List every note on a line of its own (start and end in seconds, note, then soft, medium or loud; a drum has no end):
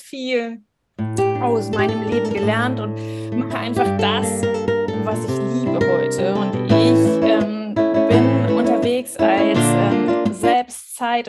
0.99 2.39 A2 soft
1.18 1.73 G4 medium
1.35 2.07 D4 soft
1.73 1.78 A4 medium
1.79 1.86 G4 medium
1.89 2.12 A4 medium
2.07 3.53 D4 soft
2.12 2.24 A#4 medium
2.24 2.30 A4 medium
2.31 2.37 A#4 medium
2.37 3.24 A4 medium
2.42 3.85 A2 medium
3.32 3.83 A3 soft
3.50 3.76 E4 soft
3.76 3.99 G4 medium
3.85 5.25 G2 medium
3.99 4.42 A4 medium
4.22 5.26 A#3 soft
4.22 5.27 D4 soft
4.43 4.54 A#4 medium
4.54 4.67 A4 medium
4.68 4.88 A#4 medium
4.88 5.56 A4 medium
4.93 5.10 A2 soft
5.11 5.28 A#2 soft
5.28 6.34 C3 medium
5.65 6.17 G3 soft
5.65 6.69 D4 soft
5.65 5.80 E4 soft
5.81 6.35 A#4 medium
6.18 6.70 G3 soft
6.35 6.53 C3 soft
6.35 6.62 A4 medium
6.53 6.69 B2 soft
6.69 7.05 A2 medium
6.69 7.04 E3 medium
6.69 7.05 A3 medium
6.69 7.05 C#4 medium
6.69 7.06 E4 medium
7.05 7.22 E3 medium
7.05 7.23 A3 medium
7.05 7.21 C#4 soft
7.05 7.20 E4 medium
7.22 7.40 A3 soft
7.22 7.40 C#4 soft
7.22 7.40 E4 soft
7.40 muted nylon-string guitar stroke medium
7.76 7.95 A3 soft
7.76 7.94 C#4 soft
7.76 7.93 E4 medium
7.94 8.11 A3 soft
7.94 8.12 C#4 soft
7.94 8.11 E4 soft
8.11 8.46 A2 medium
8.11 8.46 E3 medium
8.11 8.47 A3 medium
8.11 8.48 C#4 medium
8.11 8.48 E4 medium
8.47 8.65 E3 medium
8.47 8.65 A3 soft
8.47 8.64 C#4 soft
8.47 8.63 E4 medium
8.64 8.82 A3 soft
8.64 8.82 C#4 soft
8.64 8.82 E4 soft
8.82 muted nylon-string guitar stroke medium
9.19 9.37 A3 medium
9.19 9.37 C#4 soft
9.19 9.36 E4 medium
9.37 9.55 A3 soft
9.37 9.55 C#4 soft
9.37 9.54 E4 medium
9.54 9.89 A#2 medium
9.54 9.88 D3 medium
9.54 9.89 A#3 medium
9.54 9.90 D4 loud
9.54 9.90 F4 medium
9.89 10.07 D3 medium
9.89 10.07 A#3 medium
9.89 10.08 D4 medium
9.89 10.07 F4 medium
10.08 10.25 A#3 soft
10.08 10.25 D4 soft
10.08 10.25 F4 medium
10.25 muted nylon-string guitar stroke medium
10.43 10.55 A#3 soft
10.43 10.55 D4 medium
10.43 10.55 F4 medium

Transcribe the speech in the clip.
viel aus meinem Leben gelernt und mache einfach das, was ich liebe heute. Und ich ähm, bin unterwegs als ähm, Selbstzeit-